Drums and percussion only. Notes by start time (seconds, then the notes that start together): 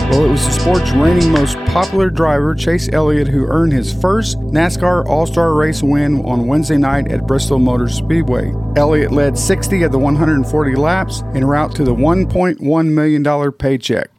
0.12 kick, cabasa
0.59 cabasa
0.74 cabasa
1.05 mid tom
1.21 cabasa
1.36 finger snap, cabasa
1.67 mid tom
1.82 cabasa
6.15 cabasa
6.77 cabasa
9.25 cabasa
10.48 cabasa
11.71 cabasa
12.34 cabasa